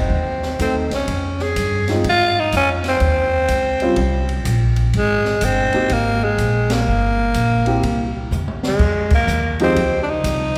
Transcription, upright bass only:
0.09 0.57 D#2 medium
0.59 0.73 E2 medium
0.73 0.89 D#2 medium
0.90 1.06 C2 medium
1.08 1.55 F2 medium
1.56 2.03 G2 medium
2.05 2.51 G#2 medium
2.52 3.00 F2 medium
3.01 3.48 D#2 medium
3.49 3.96 C#2 medium
3.97 4.44 C2 medium
4.45 4.92 A#1 medium
4.94 5.41 G#1 medium
5.42 5.71 G1 medium
5.74 muted upright bass stroke soft
5.90 6.37 G#1 medium
6.38 6.85 A#1 medium
6.87 7.34 G1 medium
7.35 7.82 A#1 medium
7.83 8.30 C2 medium
8.31 8.78 E2 medium
8.79 9.26 F2 medium
9.27 9.74 D#2 medium
9.76 10.23 C#2 medium
10.24 10.57 C2 loud

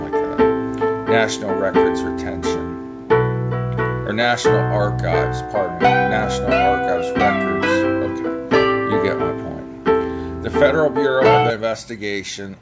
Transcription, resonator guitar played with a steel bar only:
5.84 6.47 B4 medium
5.84 6.51 G5 loud
6.51 7.14 B4 medium
6.51 7.02 F#5 medium
7.02 7.20 E5 medium
7.20 7.57 G4 medium
7.20 7.62 E5 medium
7.62 8.24 E4 medium
7.62 8.06 C5 medium
8.06 8.24 B4 medium
8.53 9.17 G4 medium
8.53 9.16 D5 loud
11.25 11.50 A4 medium
11.25 11.50 F#5 loud

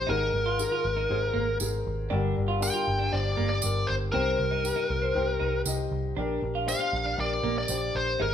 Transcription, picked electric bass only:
0.09 0.29 G#1 loud
0.34 0.65 G#1 medium
0.85 1.05 G#1 medium
1.10 1.31 G#1 loud
1.36 1.56 G#1 medium
1.61 1.81 G#1 loud
1.87 2.07 G#1 medium
2.12 2.33 G1 loud
2.38 2.68 G1 medium
2.88 3.08 G1 medium
3.13 3.34 G1 loud
3.39 3.59 G1 medium
3.64 3.84 G1 medium
3.90 4.10 G1 medium
4.15 4.35 C2 loud
4.40 4.71 C2 medium
4.90 5.11 C2 medium
5.16 5.36 C2 loud
5.41 5.62 C2 medium
5.66 5.87 C2 medium
5.92 6.12 C2 medium
6.17 6.38 A#1 loud
6.42 6.74 A#1 loud
6.93 7.14 A#1 medium
7.18 7.39 A#1 loud
7.43 7.64 A#1 medium
7.69 7.90 A#1 medium
7.95 8.15 A#1 medium
8.21 8.34 G#1 loud

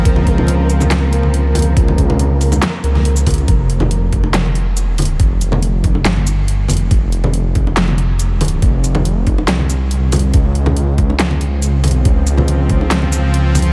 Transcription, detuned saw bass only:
0.05 0.47 C#2 loud
0.48 1.32 C#2 loud
1.34 2.18 C#2 loud
2.19 2.61 C#2 loud
2.84 3.47 C#2 loud
3.48 4.32 F1 medium
4.34 5.18 F1 loud
5.20 6.04 F1 loud
6.05 6.68 G1 loud
6.70 6.89 F1 loud
6.91 7.75 F1 loud
7.76 8.61 F1 loud
8.62 9.46 F1 loud
9.48 10.32 C2 loud
10.34 11.18 C#2 medium
11.19 11.78 C#2 loud
11.78 12.04 C2 loud
12.05 12.89 C#2 medium
12.91 13.54 C#2 loud
13.55 13.72 C#2 loud

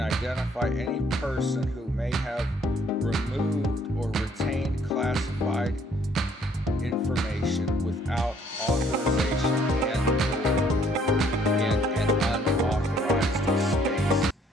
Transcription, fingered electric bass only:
0.11 0.31 F1 medium
0.37 0.47 A#1 medium
0.62 0.82 C2 loud
1.00 1.10 C2 medium
1.25 1.35 C2 medium
1.37 1.68 C3 medium
1.88 2.08 C2 medium
2.13 2.23 C3 medium
2.38 2.48 C2 medium
2.51 2.61 G1 medium
2.63 2.84 G#1 loud
3.01 3.11 G#1 medium
3.26 3.36 G#1 medium
3.39 3.69 G#2 medium
3.89 4.10 G#1 medium
4.15 4.25 G#2 loud
4.40 4.50 G1 medium
4.52 4.62 F1 medium
4.65 4.85 G1 loud
5.03 5.13 G1 medium
5.28 5.38 G1 medium
5.41 5.71 G2 medium
5.91 6.11 G1 medium
6.16 6.26 G2 medium
6.42 6.52 G1 medium
6.54 6.64 G1 medium
6.67 6.87 F1 loud
7.04 7.15 F1 medium
7.30 7.44 F1 loud
7.42 7.62 F2 medium
7.68 7.78 F1 medium
7.80 7.90 F2 medium
8.05 8.15 F1 medium
8.68 8.88 C2 loud
9.06 9.16 C2 loud
9.31 9.41 C2 medium
9.44 9.74 C3 loud
9.94 10.15 C2 loud
10.20 10.30 C3 loud
10.45 10.55 C2 medium
10.57 10.68 G1 medium
10.70 10.90 G#1 loud
11.08 11.18 G#1 loud
11.33 11.43 G#1 loud
11.46 11.76 G#2 loud
11.96 12.16 G#1 medium
12.21 12.31 G#2 loud
12.46 12.57 G1 loud
12.59 12.69 F1 medium
12.72 12.92 G1 loud
13.09 13.20 G1 loud
13.35 13.45 G1 loud
13.47 13.78 G2 loud
13.98 14.18 G1 loud
14.23 14.31 G2 loud

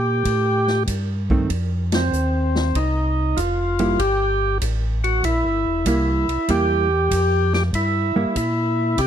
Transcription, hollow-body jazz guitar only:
1.31 1.49 D#3 medium
1.31 1.49 A3 medium
1.31 1.49 C4 medium
3.80 3.98 G3 medium
3.80 3.98 A#3 medium
3.80 3.98 E4 medium
5.86 6.25 G3 medium
5.86 6.25 A#3 medium
5.86 6.25 E4 medium
6.49 6.87 G3 soft
6.49 6.88 A#3 medium
6.49 6.88 E4 medium
8.16 8.34 G3 medium
8.16 8.34 A#3 medium
8.16 8.34 E4 medium

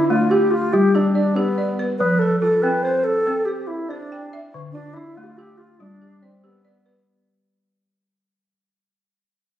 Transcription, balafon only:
0.00 0.52 D4 medium
0.00 0.31 F4 medium
0.10 0.52 A3 medium
0.31 0.94 G4 medium
0.74 1.16 G3 medium
0.95 1.35 G4 medium
1.15 1.57 D5 medium
1.36 1.79 G4 medium
1.58 2.21 D5 medium
1.79 2.21 B4 medium
2.00 2.43 F3 medium
2.22 2.85 A4 medium
2.42 3.06 F4 medium
2.63 3.06 C4 medium
2.85 3.48 B4 medium
3.27 3.69 C4 medium
3.48 3.89 C5 medium
3.90 4.33 C5 medium
4.12 4.75 G5 medium
4.33 4.75 E5 medium
4.54 4.96 D3 medium
4.75 5.38 F4 medium
4.97 5.60 D4 medium
5.17 5.60 A3 medium
5.39 6.00 G4 medium
5.80 6.23 G3 medium
6.02 6.43 G4 medium
6.23 6.63 D5 medium
6.44 6.86 G4 medium
6.65 7.28 D5 medium
6.86 7.28 B4 medium

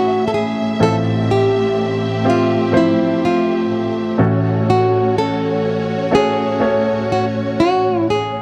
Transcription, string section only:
0.00 8.42 A2 soft
0.00 8.42 A3 soft
0.00 0.77 C#4 soft
0.00 0.77 E4 soft
0.00 4.16 E5 medium
0.80 4.16 C4 medium
0.80 4.16 G4 soft
4.18 8.42 C#4 medium
4.18 8.42 F#4 medium
4.18 8.42 C#5 medium

